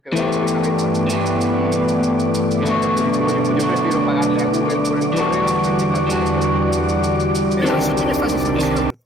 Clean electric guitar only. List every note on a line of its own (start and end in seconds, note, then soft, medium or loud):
0.13 1.05 E3 medium
0.13 1.06 A3 medium
0.17 1.07 B3 medium
0.17 1.08 G4 medium
1.07 2.61 E3 medium
1.07 2.62 A3 medium
1.11 2.63 B3 medium
1.11 2.64 G4 medium
2.63 3.55 D3 medium
2.63 3.56 A3 medium
2.67 3.57 B3 medium
2.67 3.58 F#4 medium
3.57 5.11 D3 medium
3.57 5.12 A3 medium
3.61 5.13 B3 medium
3.61 5.14 F#4 medium
5.13 6.05 E3 medium
5.13 6.06 G3 medium
5.17 6.07 D4 medium
5.17 6.08 F#4 medium
6.07 7.61 E3 medium
6.07 7.62 G3 medium
6.11 7.63 D4 medium
6.11 7.64 F#4 medium
7.63 8.55 D#3 medium
7.63 8.56 C4 medium
7.67 8.57 D4 medium
7.67 8.58 G4 loud
8.56 8.90 D#3 medium
8.56 8.90 C4 medium
8.61 8.90 D4 medium
8.61 8.90 G4 medium